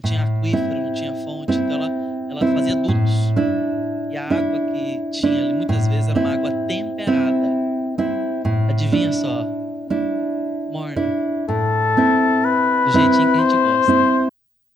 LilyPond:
<<
  \new Staff \with { instrumentName = "Oboe" } { \time 3/4 \key a \minor \tempo 4 = 63 r2. | r2. | r2. | r2. |
a'4 b'4 c''4 | }
  \new Staff \with { instrumentName = "Nylon-string guitar" } { \time 3/4 \key a \minor a,8 <c' e'>4 <c' e'>4 <c' e'>8 | a,8 <d' e'>4 <d' e'>4 <d' e'>8 | a,8 <c' e'>4 <c' e'>4 <c' e'>8 | a,8 <d' e'>4 <d' e'>4 <d' e'>8 |
a,8 <c' e'>4 <c' e'>4 <c' e'>8 | }
>>